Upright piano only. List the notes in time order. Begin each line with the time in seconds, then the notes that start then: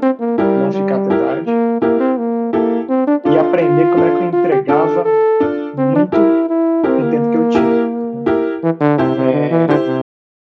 0.38 E4 G4 A#4
1.10 E4 G4 A#4
1.82 E4 G4 A#4
2.53 E4 G4 A4
3.25 D4 F4 A4
3.97 D4 F4 A4
4.68 D4 F4 A4
5.40 D4 F4 A4
6.12 E4 G4 A#4
6.83 E4 G4 A#4
7.55 E4 G4 A#4
8.26 E4 G4 A#4
8.98 E4 G4 C5
9.70 E4 G4 C5